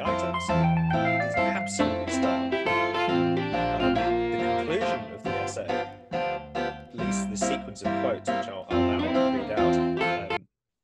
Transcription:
0.05 F2 F3 C4 E4 A4 C6
0.34 C6
0.48 E2 F3 C4 E4 A4 A5
0.64 G5
0.77 A5
0.91 A2 F3 C4 E4 A4 G5
1.05 F5
1.20 D5
1.34 G2 F3 C4 E4 A4 F5
1.79 F1 F3 A3 C4 D4 E4 A4
2.07 C4 E4
2.22 F3 C4 E4 A4
2.51 E4 G4
2.65 G1 F3 C4 E4 F4 A4
2.94 F4 A4
3.07 A1 F3 C4 E4 F4 A4
3.37 D4 G4
3.51 A#1 D3 F3 A#3 D4 G4
3.80 C4 F4
3.95 D3 F3 A#3 D4 F4 G4
4.38 F1 D3 F3 A#3 D4 G4
4.69 A3 E4
4.81 D3 F3 A#3 D4 G4
5.24 G1 D3 F3 B3 D4 G4
5.68 D3 F3 B3 D4 G4
6.11 D2 D3 F3 B3 D4 G4
6.55 D3 F3 B3 D4 G4
6.98 C2 C3 G3 A#3 E4 G4
7.41 C3 G3 A#3 E4 G4
7.84 G1 C3 G3 A#3 E4 G4
8.27 C3 G3 A#3 E4 G4
8.71 F2 F3 C4 E4 F4 A4
8.99 C4 E4
9.14 D2 F3 C4 E4 A4
9.41 A#3 D4
9.57 E2 F3 C4 E4 F4 A4
9.97 F3 C4 E4 G4 A4
10.01 F2 E4 F4 A4
10.30 F4 A4

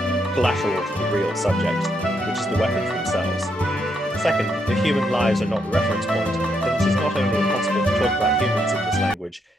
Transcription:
Already playing: F#2 D5 D6
0.06 B3 D4 F#4 B4, bodhran
0.16 D4 F#4 B4
0.25 B4 B5, bodhran
0.34 D4 F#4 B4
0.41 D2 A2 D3 A3 D4 A4 A5, bodhran
0.45 F#4
0.59 D3 A3 D4 A4
0.63 F#4
0.70 D3 A3 D4 F#4
0.76 C5 C6, bodhran
0.87 D3 A3 D4 F#4
0.93 D2 A2 D3 D5 D6, bodhran
0.97 A3 D4 F#4 D5
1.11 D3 B4 B5, bodhran
1.16 A3 D4 F#4
1.23 D3 A3 D4 F#4
1.28 A4 A5, bodhran
1.33 A4
1.39 D3 A3 D4 F#4
1.46 E3 G3 B3 B4 B5, bodhran
1.50 G4 B4
1.64 E3 G3 B3 B4 B5
1.69 G4
1.75 G3 B3 G4
1.82 D5 D6, bodhran
1.92 G3 B3 G4
1.99 B2 E3 G3 B3 G4 E5, bodhran
2.03 E5 F#6
2.07 E6
2.17 E3 G3 B3 G4 F#5, bodhran
2.27 G3 B3 G4
2.34 E5, bodhran
2.44 G3 B3 G4
2.52 B2 F#3 A3 D4 F#4 D5 D6, bodhran
2.57 D5
2.71 F#3 A3 D4 F#4 E5 E6, bodhran
2.75 E5
2.80 A3 D4 F#4
2.89 F#5 F#6, bodhran
2.93 F#5
2.98 A3 D4 F#4
3.05 F#2 B2 F#3 A3 D4 F#4 D5 D6, bodhran
3.10 D5
3.24 F#3 A3 D4 F#4 B4, bodhran
3.33 A3 D4 F#4
3.41 A4, bodhran
3.51 A3 D4 F#4 C6
3.59 D2 A2 D3 A3 D4 F#4 B4 B5, bodhran
3.75 D3 A3 D4 F#4 A4 B4, bodhran
3.81 B4
3.86 D3 A3 D4 F#4
3.94 D5 D6, bodhran
3.98 D5
4.05 D3 A3 D4 F#4
4.10 D2 A2 E5 F#6, bodhran
4.15 D3 A3 D4 F#4 E5 E6
4.32 D3 A3 D4 F#4, bodhran
4.41 D3 A3 D4 F#4
4.48 D5 D6 E6, bodhran
4.58 D3 A3 D4 F#4
4.66 A2 E3 G3 C4 G4 C5 D6, bodhran
4.71 C6
4.84 E3 G3 C4 G4, bodhran
4.94 G3 C4 G4
5.03 bodhran
5.11 G3 C4 G4
5.19 E2 A2 E3 G3 C4 G4, bodhran
5.37 E3 G3 C4 G4, bodhran
5.46 G3 C4 G4
5.56 bodhran
5.63 G3 C4 G4
5.72 A2 E3 A3 C4 E4 D5 D6, bodhran
5.90 E3 A3 C4 E4 C5 C6, bodhran
6.08 A2 E3 A3 C4 E4 E5 E6, bodhran
6.25 E2 A2 E3 A3 C4 E4 C5 C6, bodhran
6.33 C5
6.38 C5 C6
6.44 E3 A3 C4 E4, bodhran
6.53 D5 D6
6.61 E3 A3 C4 E4 E5 E6, bodhran
6.78 G2 G3 A3 D4 G4 D5 D6, bodhran
6.96 G3 A3 D4 G4 C5 C6, bodhran
7.14 G2 G3 A3 D4 G4 D5 D6, bodhran
7.32 D3 G3 A3 D4 G4 D5 D6, bodhran
7.44 D5
7.50 G3 A3 D4 G4, bodhran
7.56 D5
7.68 G3 A3 D4 G4 C5 C6, bodhran
7.85 D2 A2 D3 A3 D4 F#4 D5 D6, bodhran
8.02 D3 A3 D4 F#4 F#5 F#6, bodhran
8.20 D2 D3 A3 D4 F#4 F#5 F#6, bodhran
8.38 D2 A2 D3 A3 D4 F#4 D5 D6, bodhran
8.56 D3 A3 D4 F#4 E5, bodhran
8.74 D3 A3 D4 F#4 F#5 F#6, bodhran
8.92 G2 G3 B3 D4 G4 G5 G6, bodhran
9.10 G3 F#5 A6, bodhran

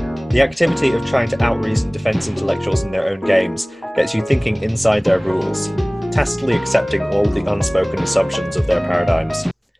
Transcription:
Already playing: D#2 A#3 C#4 F4 G#4
0.16 closed hi-hat
0.30 kick, closed hi-hat
0.53 muted fretless electric bass stroke, closed hi-hat
0.66 C#2 A#3 C#4 F4 A#4, snare, closed hi-hat
0.90 closed hi-hat
1.02 F#1, closed hi-hat
1.27 closed hi-hat
1.39 G1 A#3 C#4 F4 A4, kick, closed hi-hat
1.63 closed hi-hat
1.76 kick, closed hi-hat
1.99 closed hi-hat
2.12 F1, snare, closed hi-hat
2.36 C#4 G4, closed hi-hat
2.48 F4 A#4, closed hi-hat
2.72 G4 C#5, kick, closed hi-hat
3.22 A#3 D#4 E4 G#4
3.82 D#5 G#5
3.96 A#4 E5
4.19 G#4 C#5
4.32 F1, kick, closed hi-hat
4.55 closed hi-hat
4.69 closed hi-hat
4.92 closed hi-hat
5.05 G#1 C5, snare, closed hi-hat
5.30 A#4
5.41 G3 G#3 D#4, closed hi-hat
5.54 G#4
5.65 closed hi-hat
5.78 A#1 G4, kick, closed hi-hat
6.02 F4, closed hi-hat
6.16 kick, closed hi-hat
6.27 G#4
6.38 closed hi-hat
6.51 C2 A#4, snare, closed hi-hat
6.75 C5, closed hi-hat
6.88 D2, closed hi-hat
7.00 D#5
7.12 closed hi-hat
7.25 D#2 F#3 C#4 F4, kick, closed hi-hat
7.48 closed hi-hat
7.60 C#5, kick, closed hi-hat
7.83 C5, closed hi-hat
7.97 C#2 A#4, snare, closed hi-hat
8.20 C5
8.33 C#5, closed hi-hat
8.57 kick, closed hi-hat
8.70 G#1 F#3 A#3 C4 D#5, closed hi-hat
8.93 F5, closed hi-hat
9.08 kick, closed hi-hat
9.30 D#5, closed hi-hat
9.44 A#1, snare, closed hi-hat

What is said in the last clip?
The activity of trying to outreason defense intellectuals in their own games gets you thinking inside their rules, tacitly accepting all the unspoken assumptions of their paradigms.